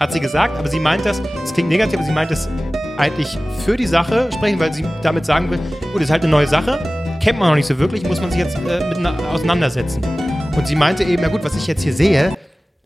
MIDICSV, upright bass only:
0, 0, Header, 1, 3, 480
1, 0, Start_track
1, 0, Tempo, 248550
1, 1614, Time_signature, 4, 2, 24, 8
1, 23843, End_track
2, 0, Start_track
2, 0, Title_t, "Upright bass"
2, 0, Program_c, 0, 32
2, 0, Note_on_c, 0, 40, 72
2, 463, Note_off_c, 0, 40, 0
2, 641, Note_on_c, 0, 35, 69
2, 1415, Note_off_c, 0, 35, 0
2, 1608, Note_on_c, 0, 36, 65
2, 2380, Note_off_c, 0, 36, 0
2, 2564, Note_on_c, 0, 31, 68
2, 3338, Note_off_c, 0, 31, 0
2, 3506, Note_on_c, 0, 33, 76
2, 4288, Note_off_c, 0, 33, 0
2, 4492, Note_on_c, 0, 28, 68
2, 5265, Note_off_c, 0, 28, 0
2, 5452, Note_on_c, 0, 35, 65
2, 6226, Note_off_c, 0, 35, 0
2, 6421, Note_on_c, 0, 30, 68
2, 7191, Note_off_c, 0, 30, 0
2, 7387, Note_on_c, 0, 36, 69
2, 8155, Note_off_c, 0, 36, 0
2, 8342, Note_on_c, 0, 31, 67
2, 9113, Note_off_c, 0, 31, 0
2, 9294, Note_on_c, 0, 33, 74
2, 10068, Note_off_c, 0, 33, 0
2, 10251, Note_on_c, 0, 28, 69
2, 11026, Note_off_c, 0, 28, 0
2, 11218, Note_on_c, 0, 35, 77
2, 11989, Note_off_c, 0, 35, 0
2, 12176, Note_on_c, 0, 30, 71
2, 12948, Note_off_c, 0, 30, 0
2, 13141, Note_on_c, 0, 40, 72
2, 13910, Note_off_c, 0, 40, 0
2, 14082, Note_on_c, 0, 35, 73
2, 14858, Note_off_c, 0, 35, 0
2, 15038, Note_on_c, 0, 42, 73
2, 15515, Note_off_c, 0, 42, 0
2, 15526, Note_on_c, 0, 40, 86
2, 15998, Note_off_c, 0, 40, 0
2, 16023, Note_on_c, 0, 38, 82
2, 16482, Note_off_c, 0, 38, 0
2, 16493, Note_on_c, 0, 36, 80
2, 16956, Note_off_c, 0, 36, 0
2, 16968, Note_on_c, 0, 35, 74
2, 17437, Note_off_c, 0, 35, 0
2, 17460, Note_on_c, 0, 34, 93
2, 17917, Note_off_c, 0, 34, 0
2, 17929, Note_on_c, 0, 33, 85
2, 18392, Note_off_c, 0, 33, 0
2, 18404, Note_on_c, 0, 35, 82
2, 18874, Note_off_c, 0, 35, 0
2, 18893, Note_on_c, 0, 36, 74
2, 19353, Note_off_c, 0, 36, 0
2, 19365, Note_on_c, 0, 40, 80
2, 19808, Note_off_c, 0, 40, 0
2, 19819, Note_on_c, 0, 38, 81
2, 20293, Note_off_c, 0, 38, 0
2, 20304, Note_on_c, 0, 36, 88
2, 20782, Note_off_c, 0, 36, 0
2, 20795, Note_on_c, 0, 35, 80
2, 21247, Note_off_c, 0, 35, 0
2, 21259, Note_on_c, 0, 47, 91
2, 21508, Note_off_c, 0, 47, 0
2, 21731, Note_on_c, 0, 45, 87
2, 22214, Note_off_c, 0, 45, 0
2, 22228, Note_on_c, 0, 43, 77
2, 22703, Note_off_c, 0, 43, 0
2, 22715, Note_on_c, 0, 42, 82
2, 23178, Note_off_c, 0, 42, 0
2, 23190, Note_on_c, 0, 40, 89
2, 23664, Note_off_c, 0, 40, 0
2, 23673, Note_on_c, 0, 38, 83
2, 23843, Note_off_c, 0, 38, 0
2, 23843, End_track
3, 0, Start_track
3, 0, Title_t, "Muted upright bass strokes"
3, 21520, Note_on_c, 9, 29, 41
3, 21713, Note_off_c, 9, 29, 0
3, 23843, End_track
0, 0, End_of_file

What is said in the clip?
Hat sie gesagt, aber sie meint das, es klingt negativ, aber sie meint das eigentlich für die Sache sprechen, weil sie damit sagen will, gut, ist halt eine neue Sache, kennt man noch nicht so wirklich, muss man sich jetzt äh, mit auseinandersetzen. Und sie meinte eben, ja gut, was ich jetzt hier sehe,